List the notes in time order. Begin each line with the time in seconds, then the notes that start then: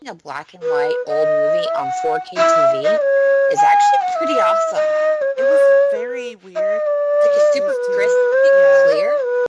0.63 B4
1.07 D#5
1.66 E5
1.78 F#5
2.37 E5
2.83 D#5
2.97 D5
3.01 C#5
3.56 G#5
4.01 F#5
4.15 E5
4.75 D#5
5.21 C#5
5.36 C#5
5.95 B4
6.55 D#5 E5
6.86 D5
7.74 B4
8.33 C#5
8.92 D5 D#5
9.24 B4